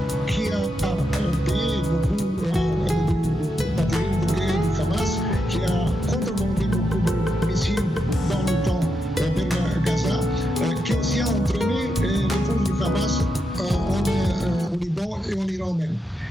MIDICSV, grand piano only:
0, 0, Header, 1, 2, 480
1, 0, Start_track
1, 0, Tempo, 697674
1, 1748, Time_signature, 4, 2, 24, 8
1, 10096, End_track
2, 0, Start_track
2, 0, Title_t, "Grand piano"
2, 0, Program_c, 0, 0
2, 0, Control_c, 0, 64, 127
2, 0, Note_on_c, 0, 52, 81
2, 0, Note_on_c, 0, 61, 73
2, 0, Note_on_c, 0, 63, 68
2, 0, Note_on_c, 0, 71, 88
2, 990, Note_off_c, 0, 52, 0
2, 997, Note_off_c, 0, 61, 0
2, 1006, Note_off_c, 0, 63, 0
2, 1013, Note_off_c, 0, 71, 0
2, 1015, Note_on_c, 0, 52, 82
2, 1022, Note_on_c, 0, 61, 78
2, 1030, Note_on_c, 0, 63, 73
2, 1039, Note_on_c, 0, 71, 88
2, 1206, Note_off_c, 0, 52, 0
2, 1209, Note_off_c, 0, 61, 0
2, 1213, Note_off_c, 0, 63, 0
2, 1218, Note_off_c, 0, 71, 0
2, 1516, Control_c, 0, 64, 0
2, 1633, Control_c, 0, 64, 127
2, 1721, Note_on_c, 0, 54, 76
2, 1737, Note_on_c, 0, 57, 73
2, 1752, Note_on_c, 0, 64, 69
2, 1767, Note_on_c, 0, 80, 87
2, 2908, Note_off_c, 0, 54, 0
2, 2916, Note_off_c, 0, 57, 0
2, 2924, Note_off_c, 0, 64, 0
2, 2931, Note_off_c, 0, 80, 0
2, 2934, Note_on_c, 0, 54, 84
2, 2944, Note_on_c, 0, 57, 75
2, 2950, Note_on_c, 0, 64, 77
2, 2959, Note_on_c, 0, 68, 91
2, 3126, Note_off_c, 0, 54, 0
2, 3130, Note_off_c, 0, 57, 0
2, 3133, Note_off_c, 0, 64, 0
2, 3138, Note_off_c, 0, 68, 0
2, 3642, Note_on_c, 0, 55, 83
2, 3659, Note_on_c, 0, 59, 75
2, 3674, Note_on_c, 0, 60, 70
2, 3677, Control_c, 0, 64, 0
2, 3690, Note_on_c, 0, 69, 90
2, 3802, Control_c, 0, 64, 127
2, 4829, Note_off_c, 0, 55, 0
2, 4837, Note_off_c, 0, 59, 0
2, 4845, Note_off_c, 0, 60, 0
2, 4852, Note_on_c, 0, 55, 78
2, 4853, Note_off_c, 0, 69, 0
2, 4861, Note_on_c, 0, 59, 74
2, 4869, Note_on_c, 0, 60, 75
2, 4876, Note_on_c, 0, 69, 96
2, 5044, Note_off_c, 0, 55, 0
2, 5049, Note_off_c, 0, 59, 0
2, 5053, Note_off_c, 0, 60, 0
2, 5057, Note_off_c, 0, 69, 0
2, 5564, Note_on_c, 0, 50, 84
2, 5580, Note_on_c, 0, 59, 71
2, 5596, Note_on_c, 0, 61, 73
2, 5597, Control_c, 0, 64, 0
2, 5612, Note_on_c, 0, 69, 89
2, 5719, Control_c, 0, 64, 127
2, 6750, Note_off_c, 0, 50, 0
2, 6758, Note_off_c, 0, 59, 0
2, 6766, Note_off_c, 0, 61, 0
2, 6774, Note_off_c, 0, 69, 0
2, 6907, Note_on_c, 0, 50, 83
2, 6915, Note_on_c, 0, 59, 75
2, 6923, Note_on_c, 0, 61, 76
2, 6931, Note_on_c, 0, 69, 95
2, 7248, Note_off_c, 0, 50, 0
2, 7252, Note_off_c, 0, 59, 0
2, 7256, Note_off_c, 0, 61, 0
2, 7260, Note_off_c, 0, 69, 0
2, 7277, Control_c, 0, 64, 0
2, 7392, Control_c, 0, 64, 127
2, 7487, Note_on_c, 0, 52, 82
2, 7503, Note_on_c, 0, 61, 77
2, 7519, Note_on_c, 0, 63, 76
2, 7534, Note_on_c, 0, 59, 87
2, 8671, Note_off_c, 0, 52, 0
2, 8679, Note_off_c, 0, 61, 0
2, 8687, Note_off_c, 0, 63, 0
2, 8695, Note_off_c, 0, 59, 0
2, 8826, Note_on_c, 0, 52, 79
2, 8835, Note_on_c, 0, 61, 78
2, 8842, Note_on_c, 0, 63, 77
2, 8850, Note_on_c, 0, 71, 88
2, 9167, Note_off_c, 0, 52, 0
2, 9172, Note_off_c, 0, 61, 0
2, 9176, Note_off_c, 0, 63, 0
2, 9179, Note_off_c, 0, 71, 0
2, 9196, Control_c, 0, 64, 0
2, 9297, Control_c, 0, 64, 127
2, 9402, Note_on_c, 0, 54, 82
2, 9419, Note_on_c, 0, 57, 74
2, 9434, Note_on_c, 0, 64, 81
2, 9450, Note_on_c, 0, 80, 90
2, 10096, Note_off_c, 0, 54, 0
2, 10096, Note_off_c, 0, 57, 0
2, 10096, Note_off_c, 0, 64, 0
2, 10096, Note_off_c, 0, 80, 0
2, 10096, End_track
0, 0, End_of_file